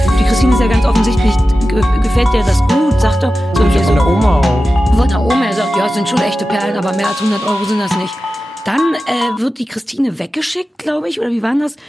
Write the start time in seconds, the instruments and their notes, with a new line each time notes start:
0.03 synth keys F#3, closed hi-hat
0.08 808-style bass F#1, synth keys A3 C#4, pan flute F#5, synth bell C#6, kick, closed hi-hat
0.13 synth keys F#4
0.30 closed hi-hat
0.41 808-style bass F#1, kick
0.52 synth bell B5, closed hi-hat
0.74 808-style bass F#1, pan flute G#5, kick, closed hi-hat
0.95 synth bell A5, snare, clap, closed hi-hat
1.17 808-style bass F#1, pan flute F#5, kick, closed hi-hat
1.28 synth bell A5
1.39 808-style bass F#1, kick, closed hi-hat
1.61 closed hi-hat
1.72 808-style bass G#1
1.82 808-style bass F#1, pan flute F#5, synth bell C#6, kick, closed hi-hat
2.04 closed hi-hat
2.15 808-style bass F#1, kick
2.26 synth bell B5, closed hi-hat
2.48 808-style bass F#2, kick, closed hi-hat
2.69 pan flute C#5, synth bell A5, snare, clap, closed hi-hat
2.91 808-style bass F#2, kick, closed hi-hat
3.02 synth bell A5
3.13 closed hi-hat
3.35 closed hi-hat
3.53 808-style bass C#2, synth keys F3 G#3, pan flute F5, synth bell C#6, kick, closed hi-hat
3.58 synth keys C#4 G#4
3.78 808-style bass F2, closed hi-hat
3.89 808-style bass C#2, kick
4.00 synth bell B5, closed hi-hat
4.11 808-style bass G#2
4.21 808-style bass C#2, pan flute F#5, kick, closed hi-hat
4.43 synth bell G#5, snare, clap, closed hi-hat
4.65 808-style bass C#2, pan flute F5, kick, closed hi-hat
4.76 synth bell G#5
4.86 808-style bass C#2, kick, closed hi-hat
5.09 closed hi-hat
5.30 pan flute F5, synth bell C#6, closed hi-hat
5.52 open hi-hat
5.74 synth bell B5, closed hi-hat
5.95 closed hi-hat
6.17 pan flute C#5, synth bell G#5, snare, clap, closed hi-hat
6.39 closed hi-hat
6.50 synth bell G#5, cross-stick
6.60 pan flute B4, closed hi-hat
6.82 pan flute C#5, cross-stick, closed hi-hat
6.88 closed hi-hat
6.93 closed hi-hat
6.99 closed hi-hat
7.04 synth bell C#6, closed hi-hat, crash, downlifter
7.26 closed hi-hat
7.48 synth bell B5, closed hi-hat
7.69 closed hi-hat
7.91 synth bell A5, snare, clap, closed hi-hat
8.13 closed hi-hat
8.24 synth bell A5
8.34 closed hi-hat
8.57 closed hi-hat
8.78 synth bell C#6, closed hi-hat
9.00 closed hi-hat
9.21 synth bell B5, closed hi-hat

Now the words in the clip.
die Christine ist ja ganz offensichtlich, ge gefällt dir das gut, sagt er. So, Und ja von so, der Oma auch. von der Oma, er sagt, ja, es sind schon echte Perlen, aber mehr als 100 Euro sind das nicht. Dann äh, wird die Christine weggeschickt, glaube ich, oder wie war denn das?